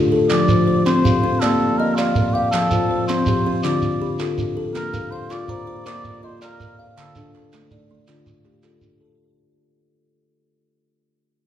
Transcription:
0.00 0.31 D4 medium
0.00 0.12 F4 medium
0.00 0.12 G4 medium
0.00 0.11 A4 medium
0.12 0.49 A4 medium
0.29 0.68 F3 medium
0.29 0.82 D5 loud
0.29 clap medium
0.29 shekere medium
0.48 1.05 F4 medium
0.48 0.66 C5 medium
0.48 shekere medium
0.68 1.23 C5 medium
0.86 1.22 C4 medium
0.86 1.23 C4 medium
0.86 1.42 C5 medium
0.86 clap soft
0.86 shekere medium
1.05 1.61 G4 medium
1.05 1.61 F5 medium
1.05 shekere medium
1.23 1.42 C4 medium
1.23 1.61 G4 medium
1.40 1.78 A#3 medium
1.40 1.79 A#3 medium
1.40 1.79 A4 medium
1.40 1.97 D5 medium
1.40 clap medium
1.40 shekere medium
1.78 2.16 A#3 medium
1.78 1.97 A#4 medium
1.78 2.35 D#5 medium
1.95 2.34 F4 medium
1.95 2.35 D5 medium
1.95 2.34 F5 medium
1.95 clap soft
1.95 shekere medium
2.15 2.53 A#4 medium
2.15 shekere medium
2.33 2.50 G4 medium
2.33 2.72 F5 medium
2.51 2.90 F3 medium
2.51 2.91 F3 medium
2.51 3.04 A4 medium
2.51 clap medium
2.51 shekere medium
2.71 3.28 F4 medium
2.71 2.89 C5 medium
2.71 shekere medium
2.91 3.46 C5 medium
3.08 3.46 C4 medium
3.08 3.45 C4 medium
3.08 3.60 C5 medium
3.08 clap soft
3.08 shekere medium
3.26 3.83 G4 medium
3.26 3.83 F5 medium
3.26 shekere medium
3.46 3.65 C4 medium
3.46 3.83 G4 medium
3.63 4.02 D3 medium
3.63 4.20 D4 medium
3.63 4.19 F4 medium
3.63 4.15 D5 medium
3.63 clap medium
3.63 shekere medium
3.82 shekere medium
4.01 4.39 D3 medium
4.01 4.57 G4 medium
4.19 4.57 F4 medium
4.19 4.56 A4 medium
4.19 clap soft
4.19 shekere medium
4.38 4.76 D4 medium
4.38 shekere medium
4.57 4.94 A4 medium
4.75 5.12 A#3 medium
4.75 5.13 A#3 medium
4.75 5.12 A#4 medium
4.75 clap soft
4.75 shekere medium
4.94 5.50 A#4 medium
4.94 5.11 F5 medium
4.94 shekere medium
5.11 5.33 C5 medium
5.11 5.68 F5 medium
5.30 5.66 F4 medium
5.30 5.68 F4 medium
5.30 5.85 D5 loud
5.30 clap soft
5.30 shekere medium
5.48 6.05 C5 medium
5.48 6.05 A#5 medium
5.48 shekere medium
5.67 6.05 F4 medium
5.67 6.23 C5 medium
5.86 6.24 A#3 medium
5.86 6.42 A#4 medium
5.86 6.21 D5 loud
5.86 6.41 D5 medium
5.86 clap medium
5.86 shekere medium
6.04 shekere medium
6.23 6.60 F4 medium
6.23 6.41 C5 medium
6.23 6.79 D#5 medium
6.42 6.77 A#4 medium
6.42 6.79 D5 medium
6.42 6.78 F5 medium
6.42 clap soft
6.42 shekere medium
6.60 6.98 A#4 medium
6.60 shekere medium
6.79 7.16 F5 medium
6.97 7.34 D3 medium
6.97 7.35 D3 medium
6.97 7.37 A4 medium
6.97 clap medium
6.97 shekere medium
7.15 7.71 D4 medium
7.15 7.33 A4 medium
7.15 clap soft
7.15 shekere medium
7.35 7.90 A4 medium
7.35 clap soft
7.53 7.90 A3 medium
7.53 clap soft
7.53 shekere medium
7.71 8.27 D#4 medium
7.71 8.27 D5 medium
7.71 shekere medium
7.91 8.45 D#3 medium
7.91 8.27 A3 medium
8.07 8.45 D3 medium
8.07 8.64 D4 medium
8.07 8.62 F4 medium
8.07 clap medium
8.07 shekere medium
8.26 clap soft
8.26 shekere medium
8.45 8.82 A3 medium
8.45 9.00 G4 medium
8.45 clap soft
8.63 9.00 F4 medium
8.63 8.99 A4 medium
8.63 clap soft
8.63 shekere medium
8.81 9.19 D4 medium
8.81 shekere medium
9.00 9.37 A4 medium

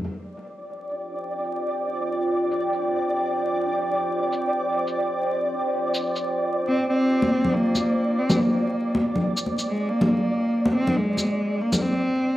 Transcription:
0.00 11.78 F4 medium
0.00 11.78 C5 medium
0.00 11.82 D5 medium
0.00 11.78 G5 medium
0.89 shaker medium
1.44 shaker soft
2.51 shaker medium
2.73 shaker soft
4.32 shaker medium
4.87 shaker soft
5.94 shaker medium
6.16 shaker soft
6.68 6.88 C4 loud
6.90 7.55 C4 loud
7.22 high conga medium
7.45 low conga medium
7.54 8.20 A#3 loud
7.75 high conga medium
7.75 shaker medium
8.18 8.41 C4 medium
8.30 high conga medium
8.30 low conga medium
8.30 shaker soft
8.39 9.25 A#3 medium
8.95 high conga medium
9.16 low conga medium
9.37 shaker medium
9.46 high conga medium
9.58 shaker soft
9.68 9.91 G#3 medium
9.89 10.74 A#3 loud
10.01 high conga medium
10.01 low conga medium
10.65 high conga medium
10.75 10.98 C4 loud
10.87 low conga medium
10.97 11.63 G#3 loud
11.17 high conga medium
11.17 shaker medium
11.61 11.84 A#3 medium
11.72 high conga medium
11.72 low conga medium
11.72 shaker soft
11.82 12.37 C4 medium

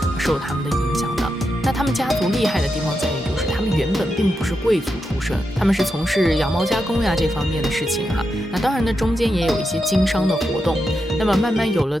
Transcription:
0.00 0.11 F2 loud
0.00 0.70 G#2 medium
0.00 0.70 C3 medium
0.00 2.52 F3 medium
0.00 0.68 C4 medium
0.00 0.70 C4 medium
0.00 0.68 F4 medium
0.00 0.70 F4 medium
0.00 0.68 G#4 medium
0.00 0.74 D#6 medium
0.00 kick medium
0.00 closed hi-hat medium
0.25 0.34 F1 loud
0.25 snare loud
0.25 closed hi-hat medium
0.48 0.57 F1 loud
0.48 closed hi-hat medium
0.71 0.80 A#1 loud
0.71 2.54 A#2 medium
0.71 2.53 D3 medium
0.71 2.54 D3 medium
0.71 2.54 A#3 medium
0.71 2.53 F4 medium
0.71 2.54 F4 medium
0.71 2.53 A#4 medium
0.71 2.06 D6 medium
0.71 kick loud
0.71 closed hi-hat medium
0.95 1.03 A#2 loud
0.95 closed hi-hat medium
1.18 1.26 A#1 loud
1.18 snare loud
1.18 closed hi-hat medium
1.41 1.49 A#1 loud
1.41 kick medium
1.41 closed hi-hat medium
1.52 1.61 A#1 loud
1.64 1.72 A#1 loud
1.64 kick loud
1.64 snare medium
1.64 closed hi-hat medium
1.76 snare medium
1.87 1.95 A#2 loud
1.87 snare medium
1.87 closed hi-hat medium
1.99 snare medium
2.10 2.18 A#1 loud
2.10 2.43 D#5 loud
2.10 snare medium
2.10 closed hi-hat medium
2.22 snare medium
2.33 2.42 A#1 loud
2.33 snare loud
2.33 open hi-hat medium
2.45 2.92 D#5 loud
2.45 snare loud
2.56 2.65 D#2 loud
2.56 6.22 A#2 medium
2.56 4.39 D#3 medium
2.56 6.22 F3 medium
2.56 4.39 D#4 medium
2.56 8.06 F4 medium
2.56 kick loud
2.56 downlifter medium
2.79 2.88 D#3 loud
2.91 3.03 D5 medium
3.02 3.11 D#2 loud
3.02 3.38 A#4 medium
3.02 snare loud
3.26 3.34 D#2 loud
3.26 kick medium
3.37 3.45 D#2 medium
3.37 3.42 C5 medium
3.48 3.57 D#2 loud
3.48 3.59 A#4 medium
3.48 kick loud
3.71 3.80 D#3 medium
3.71 4.08 A#4 medium
3.71 kick medium
3.95 4.03 D#2 loud
3.95 snare loud
4.11 4.18 G#4 medium
4.18 4.26 D#2 loud
4.18 4.61 G4 medium
4.41 4.49 A#1 loud
4.41 6.24 D3 medium
4.41 6.24 D4 medium
4.41 kick loud
4.64 4.72 A#2 medium
4.87 4.95 A#1 loud
4.87 snare loud
5.10 5.19 A#1 loud
5.10 kick medium
5.22 5.30 A#1 loud
5.33 5.41 A#1 loud
5.33 kick loud
5.56 5.65 A#2 loud
5.56 kick medium
5.79 5.88 A#1 loud
5.79 6.13 D5 loud
5.79 snare loud
6.03 6.11 A#1 medium
6.14 6.32 D5 medium
6.26 6.34 F1 loud
6.26 9.91 G#2 medium
6.26 9.91 C3 medium
6.26 8.08 F3 medium
6.26 9.91 C4 medium
6.26 kick loud
6.31 6.37 D#5 medium
6.37 6.61 D5 loud
6.49 6.57 F2 loud
6.60 6.72 C5 medium
6.71 6.80 F1 loud
6.71 7.04 A#4 medium
6.71 snare loud
6.95 7.03 F1 loud
6.95 kick medium
7.06 7.15 F1 loud
7.06 7.11 C5 medium
7.18 7.26 F1 loud
7.18 7.28 A#4 medium
7.18 kick loud
7.41 7.49 F2 loud
7.41 7.63 A#4 medium
7.41 kick medium
7.64 7.72 F1 loud
7.64 7.88 A#4 medium
7.64 snare loud
7.87 7.95 F1 medium
7.87 8.30 G#4 medium
8.10 8.18 G#1 loud
8.10 11.76 D#3 medium
8.10 11.76 D#4 medium
8.10 kick loud
8.33 8.42 G#2 loud
8.56 8.65 G#1 loud
8.56 snare loud
8.80 8.88 G#1 loud
8.80 kick medium
8.91 8.99 G#1 medium
9.02 9.11 G#1 loud
9.02 kick loud
9.25 9.34 G#2 medium
9.25 kick medium
9.42 9.49 F5 medium
9.48 9.57 G#1 medium
9.48 9.82 D#5 loud
9.48 snare loud
9.72 9.80 G#1 medium
9.83 10.31 D#5 loud
9.95 10.03 D#2 loud
9.95 11.77 A#2 medium
9.95 11.84 F3 medium
9.95 11.84 F4 medium
9.95 kick loud
10.18 10.26 D#3 loud
10.29 10.41 D5 loud
10.40 10.49 D#2 loud
10.40 10.76 A#4 medium
10.40 snare loud
10.64 10.72 D#2 loud
10.64 kick medium
10.75 10.84 D#2 medium
10.75 10.87 C5 medium
10.87 10.95 D#2 loud
10.87 11.09 A#4 medium
10.87 kick loud
11.10 11.18 D#3 loud
11.10 11.57 A#4 medium
11.10 kick medium
11.33 11.42 D#2 loud
11.33 snare loud
11.56 11.65 D#2 loud
11.56 11.84 G4 medium
11.79 11.84 A#1 loud
11.79 11.84 A#2 medium
11.79 11.84 D3 medium
11.79 11.84 D4 medium
11.79 kick loud

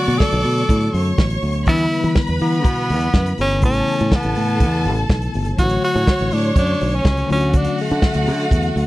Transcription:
0.00 1.41 D3 medium
0.00 1.38 F#3 medium
0.00 1.39 A3 medium
0.00 1.39 B3 medium
0.00 0.20 F#4 loud
0.00 1.39 F#4 medium
0.00 0.90 D5 loud
0.00 0.90 D6 loud
0.08 0.17 B2 medium
0.08 closed hi-hat medium
0.18 1.17 A4 loud
0.18 kick loud
0.18 snare loud
0.31 0.41 B1 loud
0.31 closed hi-hat medium
0.44 0.62 B2 loud
0.44 open hi-hat medium
0.57 closed hi-hat soft
0.69 0.87 A2 medium
0.69 kick loud
0.69 closed hi-hat medium
0.80 closed hi-hat soft
0.94 1.11 F#2 medium
0.94 1.66 C#5 medium
0.94 1.66 C#6 loud
0.94 open hi-hat medium
1.05 closed hi-hat soft
1.18 1.36 A1 loud
1.18 kick loud
1.18 snare loud
1.30 closed hi-hat medium
1.42 1.67 D2 medium
1.42 open hi-hat medium
1.53 closed hi-hat medium
1.65 1.85 E2 loud
1.65 3.58 D3 medium
1.65 3.58 E3 medium
1.65 3.58 G3 medium
1.65 3.59 B3 medium
1.65 1.74 D4 medium
1.65 2.13 E4 loud
1.65 3.59 B4 medium
1.65 3.59 B5 loud
1.65 kick loud
1.65 closed hi-hat medium
1.74 3.62 E4 medium
1.74 closed hi-hat soft
1.92 open hi-hat medium
2.04 2.13 E3 loud
2.04 closed hi-hat medium
2.15 kick loud
2.15 snare loud
2.27 2.37 E2 medium
2.27 closed hi-hat soft
2.39 2.64 E3 loud
2.39 3.35 B3 loud
2.39 open hi-hat medium
2.53 closed hi-hat soft
2.64 2.92 B2 loud
2.64 kick loud
2.64 closed hi-hat medium
2.76 closed hi-hat soft
2.89 3.08 E2 loud
2.89 open hi-hat medium
3.00 closed hi-hat soft
3.14 3.32 F#2 medium
3.14 kick loud
3.14 snare loud
3.26 closed hi-hat medium
3.38 3.63 G1 loud
3.38 3.62 C#4 loud
3.38 open hi-hat medium
3.49 closed hi-hat medium
3.61 3.81 A1 loud
3.61 5.54 C#3 medium
3.61 5.54 E3 medium
3.61 5.54 A3 medium
3.61 5.55 B3 medium
3.61 4.17 C#4 loud
3.61 5.55 E4 medium
3.61 5.55 A4 loud
3.61 5.54 A5 loud
3.61 kick loud
3.61 closed hi-hat medium
3.74 closed hi-hat medium
3.87 open hi-hat medium
4.01 4.09 A2 loud
4.01 closed hi-hat soft
4.12 5.11 B3 loud
4.12 kick loud
4.12 snare loud
4.22 4.33 A1 loud
4.22 closed hi-hat soft
4.35 4.62 A2 loud
4.35 open hi-hat medium
4.48 closed hi-hat soft
4.60 4.87 E2 medium
4.60 kick loud
4.60 closed hi-hat medium
4.71 closed hi-hat soft
4.85 5.03 A1 loud
4.85 open hi-hat medium
4.96 closed hi-hat soft
5.09 5.27 B1 medium
5.09 kick loud
5.09 snare loud
5.22 closed hi-hat medium
5.34 5.52 G1 loud
5.34 open hi-hat medium
5.45 closed hi-hat medium
5.56 5.76 A1 loud
5.56 7.25 D3 medium
5.56 7.25 F#3 medium
5.56 7.26 A3 medium
5.56 5.64 E4 medium
5.56 5.81 F#4 loud
5.56 7.26 C#5 medium
5.56 7.26 C#5 loud
5.56 7.26 C#6 loud
5.56 kick loud
5.56 closed hi-hat medium
5.65 7.29 F#4 medium
5.69 closed hi-hat medium
5.83 6.35 F#4 loud
5.83 open hi-hat medium
5.96 6.04 A2 loud
5.96 closed hi-hat soft
6.07 kick loud
6.07 snare loud
6.19 6.29 A1 loud
6.19 closed hi-hat soft
6.31 6.50 A2 medium
6.31 6.57 D4 loud
6.31 open hi-hat medium
6.44 closed hi-hat soft
6.56 6.74 F#2 loud
6.56 6.96 D4 loud
6.56 kick loud
6.56 closed hi-hat medium
6.66 closed hi-hat soft
6.81 6.99 B1 loud
6.81 open hi-hat medium
6.91 7.30 C#4 loud
6.91 closed hi-hat soft
7.05 7.23 C#2 loud
7.05 kick loud
7.05 snare loud
7.17 closed hi-hat medium
7.27 7.66 D2 loud
7.27 8.87 D3 medium
7.27 8.87 F#3 medium
7.27 8.87 A3 medium
7.27 8.87 C#4 medium
7.27 7.35 F4 medium
7.27 8.87 F#4 loud
7.27 8.87 F#5 loud
7.27 open hi-hat medium
7.32 7.58 C#4 loud
7.32 8.87 F#4 medium
7.40 closed hi-hat medium
7.53 7.79 D4 loud
7.53 kick loud
7.53 closed hi-hat medium
7.64 closed hi-hat medium
7.78 8.87 A3 loud
7.78 open hi-hat medium
7.91 8.00 D3 loud
7.91 closed hi-hat soft
8.02 kick loud
8.02 snare loud
8.14 8.29 D2 loud
8.14 closed hi-hat soft
8.26 8.45 D3 loud
8.26 open hi-hat medium
8.40 closed hi-hat medium
8.51 8.69 E2 loud
8.51 kick loud
8.51 closed hi-hat medium
8.63 closed hi-hat soft
8.76 8.87 D2 loud
8.76 open hi-hat medium

